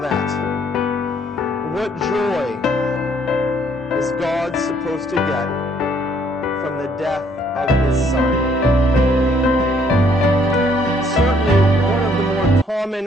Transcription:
0.00 0.13 D4 medium
0.00 0.13 F4 medium
0.00 0.13 F#4 medium
0.00 0.11 G4 medium
0.00 0.11 A4 medium
0.11 2.60 G1 medium
0.11 2.60 G2 medium
0.11 0.40 B3 medium
0.11 0.40 G4 medium
0.11 0.41 A4 loud
0.43 0.72 B3 medium
0.43 0.72 G4 medium
0.43 0.72 B4 medium
0.74 1.33 B3 medium
0.74 1.33 G4 medium
0.74 1.33 B4 medium
1.38 1.96 B3 medium
1.38 1.96 G4 medium
1.38 1.96 A4 medium
2.01 2.59 B3 medium
2.01 2.59 G4 medium
2.01 2.60 A4 medium
2.64 5.13 C2 medium
2.64 5.13 C3 medium
2.64 2.93 D4 medium
2.64 2.93 E4 medium
2.64 2.93 C5 loud
2.96 3.25 D4 medium
2.96 3.25 E4 soft
2.96 3.25 C5 medium
3.27 3.86 D4 medium
3.27 3.86 E4 medium
3.27 3.86 C5 medium
3.91 4.49 D4 medium
3.91 4.49 E4 medium
3.91 4.49 C5 medium
4.54 5.12 D4 medium
4.54 5.12 E4 medium
4.54 5.12 D5 medium
5.16 7.66 G1 medium
5.16 7.66 G2 medium
5.16 5.46 D4 medium
5.16 5.46 G4 medium
5.16 5.46 B4 loud
5.48 5.78 D4 medium
5.48 5.78 G4 medium
5.48 5.78 A4 medium
5.80 6.38 D4 medium
5.80 6.39 G4 medium
5.80 6.39 A4 medium
6.43 7.02 D4 medium
6.43 7.02 G4 medium
6.43 7.02 B4 medium
7.07 7.37 D5 medium
7.38 7.55 F5 medium
7.56 7.86 G5 soft
7.68 8.47 C2 medium
7.68 8.01 C3 medium
7.68 8.60 E3 soft
7.68 8.01 G3 medium
7.68 9.89 C4 medium
7.68 8.02 C4 medium
7.68 8.61 D4 medium
7.68 8.16 E4 medium
7.68 8.01 E4 medium
7.68 12.62 G4 medium
7.68 8.61 B4 soft
7.68 7.99 B4 medium
7.68 8.15 E5 medium
7.68 9.89 E5 medium
7.68 12.62 B5 medium
8.00 8.32 C4 soft
8.00 8.33 E4 medium
8.00 8.32 B4 medium
8.17 8.62 C4 medium
8.17 8.65 C5 medium
8.32 8.64 G3 medium
8.32 8.65 C4 medium
8.32 8.64 E4 medium
8.32 8.63 B4 medium
8.62 8.94 B1 medium
8.62 8.94 D4 medium
8.62 8.96 E4 soft
8.62 8.96 B4 soft
8.62 8.93 D5 medium
8.66 8.95 C4 soft
8.94 9.87 C2 medium
8.94 9.27 C3 medium
8.94 9.28 G3 medium
8.94 9.42 C4 medium
8.94 9.28 C4 medium
8.94 9.28 E4 medium
8.94 9.26 B4 medium
8.94 9.42 C5 medium
9.27 9.59 C4 soft
9.27 9.59 E4 medium
9.27 9.59 B4 medium
9.43 9.88 C4 medium
9.43 9.91 C5 medium
9.59 9.91 G3 medium
9.59 9.91 C4 medium
9.59 9.91 E4 medium
9.59 9.89 B4 medium
9.90 10.99 G1 medium
9.90 11.47 F3 medium
9.90 10.22 F3 soft
9.90 11.47 A3 soft
9.90 10.53 B3 medium
9.90 10.22 B3 medium
9.90 10.23 D4 medium
9.90 10.21 D4 medium
9.90 10.22 B4 medium
9.90 10.19 D5 medium
9.90 12.41 D5 medium
9.90 12.41 G5 medium
10.21 10.54 G2 medium
10.21 10.54 D3 medium
10.21 10.54 F3 medium
10.21 10.55 B3 medium
10.21 10.52 D4 medium
10.21 10.54 D4 medium
10.21 10.53 B4 medium
10.21 10.54 D5 medium
10.53 10.84 F3 soft
10.53 11.13 B3 medium
10.53 10.85 B3 medium
10.53 10.86 D4 medium
10.53 11.13 B4 medium
10.53 10.86 B4 medium
10.85 11.17 F3 medium
10.85 11.17 B3 medium
10.85 11.17 D4 medium
10.85 11.15 B4 medium
11.16 11.48 D2 medium
11.16 11.48 F3 soft
11.16 11.48 B3 medium
11.16 11.49 D4 medium
11.16 11.47 E4 medium
11.16 11.48 B4 medium
11.16 11.49 E5 medium
11.48 12.39 G1 medium
11.48 11.80 G2 medium
11.48 11.80 D3 medium
11.48 11.77 F3 soft
11.48 11.81 F3 medium
11.48 11.77 A3 soft
11.48 11.77 B3 medium
11.48 11.80 B3 medium
11.48 12.40 D4 medium
11.48 11.79 D4 loud
11.48 11.79 B4 loud
11.48 12.39 D5 medium
11.80 12.10 F3 soft
11.80 12.11 B3 medium
11.80 12.12 D4 medium
11.80 12.12 B4 medium
12.11 12.43 F3 medium
12.11 12.44 B3 medium
12.11 12.43 D4 medium
12.11 12.41 B4 medium
12.42 12.62 G1 medium
12.42 12.62 E3 medium
12.42 12.62 G3 soft
12.42 12.62 C4 medium
12.42 12.62 C4 soft
12.42 12.62 D4 medium
12.42 12.62 E4 medium
12.42 12.62 B4 medium
12.42 12.62 B4 soft
12.42 12.62 E5 medium

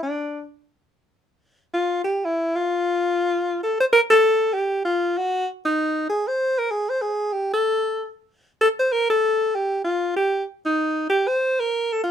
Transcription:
0.03 0.43 D4 medium
1.74 2.02 F4 medium
2.04 2.26 G4 medium
2.25 2.57 E4 medium
2.55 3.60 F4 medium
3.63 3.79 A4 medium
3.80 3.85 C5 medium
3.92 4.00 A#4 loud
4.10 4.55 A4 loud
4.53 4.84 G4 medium
4.85 5.19 F4 medium
5.17 5.47 F#4 medium
5.65 6.05 D#4 medium
6.09 6.29 G#4 medium
6.28 6.60 C5 medium
6.58 6.72 A#4 medium
6.71 6.91 G#4 medium
6.89 7.03 C5 medium
7.02 7.34 G#4 medium
7.33 7.51 G4 medium
7.53 8.11 A4 medium
8.61 8.69 A4 medium
8.79 8.93 C5 medium
8.92 9.09 A#4 loud
9.10 9.56 A4 loud
9.55 9.84 G4 medium
9.84 10.12 F4 medium
10.16 10.44 G4 medium
10.66 11.05 D#4 medium
11.09 11.29 G4 medium
11.27 11.61 C5 medium
11.60 11.94 A#4 medium
11.92 12.02 A4 medium
12.03 12.10 F4 medium

